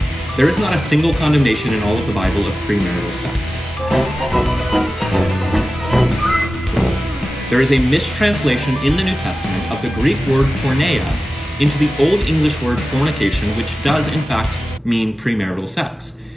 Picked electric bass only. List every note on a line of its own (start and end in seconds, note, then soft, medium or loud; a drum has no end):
0.01 0.53 E1 medium
0.57 0.70 A1 medium
0.71 0.84 E1 medium
0.85 muted picked electric bass stroke soft
0.98 1.11 E1 medium
1.12 1.26 E1 medium
1.26 1.52 E1 medium
1.53 muted picked electric bass stroke soft
1.67 1.81 G1 medium
1.81 1.95 E1 medium
1.96 2.09 E1 medium
2.10 2.23 E1 medium
2.24 2.75 E1 loud
2.79 3.31 B1 medium
3.35 3.74 E1 loud
3.77 3.90 E1 medium
3.90 4.42 D2 medium
4.46 4.98 E1 loud
5.02 5.15 A1 medium
5.16 5.29 E1 medium
5.29 muted picked electric bass stroke soft
5.43 5.56 E1 medium
5.56 5.69 E1 medium
5.71 5.97 E1 medium
5.98 muted picked electric bass stroke soft
6.12 6.25 G1 medium
6.26 6.39 E1 medium
6.40 6.53 E1 medium
6.54 6.66 E1 medium
6.67 7.19 E1 medium
7.22 7.74 B1 loud
7.77 8.17 E1 medium
8.19 8.32 E1 medium
8.34 8.85 D2 medium
8.89 9.41 E1 loud
9.45 9.58 A1 medium
9.59 9.72 E1 medium
9.87 9.99 E1 medium
10.00 10.13 A1 medium
10.13 10.39 G1 loud
10.41 10.54 E1 loud
10.56 10.68 A1 medium
10.69 10.82 E1 medium
10.83 11.09 G1 loud
11.11 11.63 E1 medium
11.66 12.18 B1 loud
12.21 12.60 E1 loud
12.64 12.76 E1 medium
12.77 13.29 D2 medium
13.33 13.85 E1 loud
13.89 14.02 A1 medium
14.03 14.15 E1 medium
14.31 14.44 E1 medium
14.44 14.57 E1 loud
14.59 14.79 E1 medium